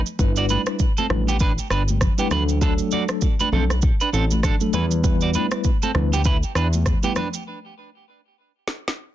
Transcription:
0.06 shaker medium
0.19 0.58 G1 loud
0.19 0.63 G3 medium
0.19 0.63 D4 medium
0.19 0.63 E4 medium
0.19 0.63 B4 loud
0.19 kick loud
0.19 shaker medium
0.36 0.45 F#4 medium
0.36 0.45 D5 medium
0.36 shaker medium
0.49 0.61 D4 medium
0.49 0.61 B4 medium
0.49 high conga medium
0.49 shaker medium
0.66 0.84 G3 medium
0.66 0.84 D4 medium
0.66 0.84 E4 medium
0.66 0.84 B4 medium
0.66 cross-stick loud
0.66 shaker medium
0.79 kick medium
0.79 shaker medium
0.97 1.06 C4 medium
0.97 1.06 A4 medium
0.97 high conga medium
0.97 shaker medium
1.10 1.59 A1 medium
1.10 1.30 G3 medium
1.10 1.30 D4 medium
1.10 1.31 E4 medium
1.10 1.31 B4 medium
1.10 cross-stick medium
1.10 high conga medium
1.10 low conga medium
1.28 1.36 B3 medium
1.28 1.36 G4 medium
1.28 high conga medium
1.28 shaker medium
1.40 1.52 D4 medium
1.40 1.51 B4 medium
1.40 kick loud
1.40 shaker medium
1.58 shaker medium
1.70 2.09 G1 medium
1.70 1.82 D4 medium
1.70 1.82 B4 medium
1.70 cross-stick medium
1.70 shaker soft
1.88 high conga medium
1.88 shaker soft
2.01 kick medium
2.01 cross-stick medium
2.01 low conga medium
2.01 shaker medium
2.18 2.35 G3 medium
2.18 2.27 B3 medium
2.18 2.30 D4 medium
2.18 2.35 E4 medium
2.18 2.27 G4 medium
2.18 2.35 B4 medium
2.18 high conga medium
2.18 shaker medium
2.31 2.80 D2 loud
2.31 2.59 F#3 medium
2.31 2.59 A3 medium
2.31 2.59 D4 medium
2.31 2.43 D4 medium
2.31 2.60 A4 loud
2.31 2.42 B4 medium
2.31 cross-stick medium
2.31 low conga medium
2.31 shaker medium
2.49 shaker medium
2.61 3.05 F#3 medium
2.61 3.05 A3 medium
2.61 3.05 D4 medium
2.61 2.73 D4 medium
2.61 3.05 A4 loud
2.61 2.73 A4 medium
2.61 kick loud
2.61 shaker medium
2.78 shaker medium
2.91 3.03 F#4 medium
2.91 3.03 D5 medium
2.91 high conga medium
2.91 shaker medium
3.09 3.26 F#3 medium
3.09 3.26 A3 medium
3.09 3.26 D4 medium
3.09 3.26 A4 medium
3.09 cross-stick loud
3.09 shaker medium
3.21 kick medium
3.21 shaker medium
3.40 3.48 D4 medium
3.40 3.48 B4 medium
3.40 high conga medium
3.40 shaker medium
3.52 3.91 B1 loud
3.52 3.73 F#3 medium
3.52 3.73 A3 medium
3.52 3.64 C4 medium
3.52 3.73 D4 medium
3.52 3.73 A4 medium
3.52 3.64 A4 medium
3.52 high conga medium
3.52 low conga medium
3.70 cross-stick medium
3.70 high conga medium
3.70 shaker medium
3.82 kick loud
3.82 shaker medium
4.01 4.09 D4 medium
4.01 4.09 B4 medium
4.01 shaker medium
4.13 4.52 A1 medium
4.13 4.25 C4 medium
4.13 4.24 A4 medium
4.13 shaker medium
4.31 high conga medium
4.31 shaker soft
4.43 4.55 D4 medium
4.43 4.54 A4 medium
4.43 kick medium
4.43 cross-stick medium
4.43 low conga medium
4.43 shaker medium
4.61 4.78 F#3 medium
4.61 4.78 A3 medium
4.61 4.78 D4 medium
4.61 4.78 A4 medium
4.61 high conga medium
4.61 shaker medium
4.73 5.37 E2 loud
4.73 5.02 G3 medium
4.73 5.02 B3 medium
4.73 5.02 E4 medium
4.73 4.85 E4 medium
4.73 5.02 B4 loud
4.73 4.85 B4 medium
4.73 low conga medium
4.73 shaker medium
4.91 shaker medium
5.04 5.48 G3 medium
5.04 5.48 B3 medium
5.04 5.48 E4 medium
5.04 5.48 B4 loud
5.04 kick loud
5.04 shaker medium
5.21 5.30 F#4 medium
5.21 5.30 D5 medium
5.21 shaker medium
5.34 5.46 D4 medium
5.34 5.45 B4 medium
5.34 high conga medium
5.34 shaker medium
5.51 5.68 G3 medium
5.51 5.69 B3 medium
5.51 5.69 E4 medium
5.51 5.69 B4 medium
5.51 cross-stick loud
5.51 shaker medium
5.64 kick medium
5.64 shaker medium
5.82 5.91 C4 medium
5.82 5.90 A4 medium
5.82 high conga medium
5.82 shaker medium
5.95 6.44 D2 medium
5.95 6.15 G3 medium
5.95 6.15 B3 medium
5.95 6.15 E4 medium
5.95 6.15 B4 medium
5.95 cross-stick medium
5.95 high conga medium
5.95 low conga medium
6.12 6.21 B3 medium
6.12 6.21 G4 medium
6.12 high conga medium
6.12 shaker medium
6.24 6.37 E4 medium
6.24 6.36 B4 medium
6.24 kick loud
6.24 shaker medium
6.43 shaker medium
6.55 6.94 E2 loud
6.55 6.67 D4 medium
6.55 6.67 B4 medium
6.55 cross-stick medium
6.55 shaker medium
6.73 high conga medium
6.73 shaker soft
6.86 kick medium
6.86 cross-stick medium
6.86 low conga medium
6.86 shaker medium
7.03 7.20 G3 medium
7.03 7.20 B3 medium
7.03 7.12 B3 medium
7.03 7.20 E4 medium
7.03 7.12 G4 medium
7.03 7.20 B4 medium
7.03 high conga medium
7.03 shaker medium
7.16 7.28 D4 medium
7.16 7.27 B4 medium
7.16 cross-stick medium
7.16 low conga medium
7.16 shaker medium
7.34 shaker medium
8.68 snare medium
8.88 snare medium

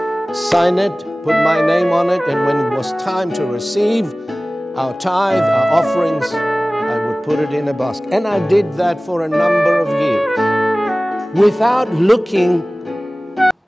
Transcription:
0.00 0.27 F#3 soft
0.00 0.28 B3 medium
0.00 0.28 D#4 soft
0.00 0.28 F#4 medium
0.00 0.27 A4 medium
0.28 0.79 E3 medium
0.28 0.78 B3 medium
0.28 0.79 E4 medium
0.28 1.01 G#4 medium
0.28 0.79 G#4 medium
0.79 1.05 E3 soft
0.79 1.05 B3 soft
0.79 1.05 E4 soft
0.79 1.04 G#4 medium
1.05 1.29 B3 soft
1.05 1.29 E4 soft
1.05 1.30 G#4 soft
1.28 1.79 A3 medium
1.28 1.79 B3 medium
1.28 1.80 E4 medium
1.28 1.80 A4 medium
1.28 1.57 E5 loud
1.55 1.80 D5 medium
1.80 2.29 A3 soft
1.80 2.30 B3 medium
1.80 2.30 E4 medium
1.80 2.31 A4 medium
1.80 2.21 C#5 medium
2.20 2.32 B4 medium
2.30 2.81 D3 medium
2.30 2.78 E3 medium
2.30 2.79 A3 medium
2.30 2.79 E4 medium
2.30 2.80 F#4 medium
2.30 2.67 A4 medium
2.70 2.75 G#4 medium
2.79 3.06 E3 soft
2.79 3.06 A3 medium
2.79 3.06 E4 medium
2.79 3.04 F#4 medium
2.79 3.17 F#4 medium
3.06 3.30 A3 soft
3.06 3.30 E4 soft
3.06 3.30 F#4 soft
3.30 3.77 G#3 medium
3.30 3.78 B3 medium
3.30 3.79 D4 medium
3.30 3.79 F#4 loud
3.79 4.05 G#3 medium
3.79 4.04 B3 medium
3.79 4.03 D4 medium
3.79 4.02 F#4 medium
4.03 4.28 B3 soft
4.03 4.28 D4 soft
4.03 4.28 F#4 medium
4.28 4.78 E3 medium
4.28 4.79 B3 loud
4.28 4.79 E4 medium
4.28 4.79 A4 medium
4.79 5.29 E3 medium
4.79 5.29 C#4 medium
4.79 5.30 E4 medium
4.79 5.31 G#4 medium
5.30 5.81 A2 medium
5.30 5.81 E3 medium
5.30 5.80 A3 medium
5.30 5.80 C#4 medium
5.30 5.81 E4 medium
5.30 5.81 A4 medium
5.30 5.85 E5 loud
5.81 6.07 A3 medium
5.81 6.07 C#4 medium
5.81 6.07 E4 medium
5.81 6.06 A4 medium
5.81 6.20 C#5 medium
6.07 6.29 A3 soft
6.07 6.30 C#4 soft
6.07 6.31 E4 soft
6.07 6.30 A4 soft
6.21 6.26 B4 medium
6.30 6.81 B2 medium
6.30 6.78 F#3 medium
6.30 6.79 A3 medium
6.30 6.80 D4 medium
6.30 6.79 A4 medium
6.30 6.72 A4 medium
6.70 6.84 G#4 medium
6.79 7.30 F#3 medium
6.79 7.29 A3 medium
6.79 7.29 D4 medium
6.79 7.29 A4 soft
6.79 7.20 A4 medium
7.29 7.80 C#3 medium
7.29 7.78 E3 medium
7.29 7.79 B3 loud
7.29 7.79 C#4 medium
7.29 7.80 G#4 medium
7.80 8.06 E3 soft
7.80 8.06 B3 medium
7.80 8.06 C#4 medium
7.80 8.05 G#4 medium
8.07 8.31 B3 soft
8.07 8.31 C#4 soft
8.07 8.31 G#4 medium
8.31 8.82 A2 medium
8.31 8.82 E3 loud
8.31 8.81 A3 medium
8.31 8.82 C#4 medium
8.31 8.82 E4 loud
8.31 8.83 A4 loud
8.82 9.33 A3 soft
8.82 9.33 C#4 medium
8.82 9.34 E4 soft
8.82 9.34 A4 medium
9.33 9.85 D3 medium
9.33 9.85 A3 medium
9.33 9.84 D4 medium
9.33 9.85 F4 medium
9.33 9.86 A4 medium
9.33 9.81 D5 loud
9.85 10.11 A3 medium
9.85 10.11 D4 soft
9.85 10.12 F4 medium
9.85 10.11 A4 medium
9.85 10.28 C#5 medium
10.12 10.36 D4 soft
10.12 10.36 F4 soft
10.12 10.36 A4 soft
10.27 10.37 B4 medium
10.36 10.86 A2 medium
10.36 10.86 E3 medium
10.36 10.84 A3 medium
10.36 10.85 C#4 medium
10.36 10.86 E4 medium
10.36 10.76 A4 medium
10.36 10.86 A4 medium
10.75 10.90 G#4 medium
10.85 11.11 A3 medium
10.85 11.11 C#4 medium
10.85 11.10 E4 medium
10.85 11.25 F#4 medium
10.85 11.10 A4 medium
11.11 11.35 A3 soft
11.11 11.36 C#4 soft
11.11 11.36 E4 soft
11.11 11.35 A4 medium
11.35 11.85 D3 medium
11.35 11.84 F#3 medium
11.35 11.84 A3 loud
11.35 11.85 F#4 loud
11.35 11.85 A4 loud
11.85 12.34 F#3 medium
11.85 12.35 A3 medium
11.85 12.35 F#4 medium
11.85 12.34 A4 medium
12.35 12.85 E3 medium
12.35 12.85 B3 loud
12.35 12.86 E4 medium
12.35 12.86 A4 loud
12.85 13.36 F3 medium
12.85 13.37 B3 medium
12.85 13.36 C#4 medium
12.85 13.37 G#4 medium
13.36 13.51 F#2 medium
13.36 13.51 C#3 medium
13.36 13.51 F#3 medium
13.36 13.51 A3 medium
13.36 13.51 C#4 medium
13.36 13.51 F#4 medium
13.36 13.51 F#5 loud

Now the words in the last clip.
sign it, put my name on it, and when it was time to receive our tithe, our offerings, I would put it in a basket. And I did that for a number of years without looking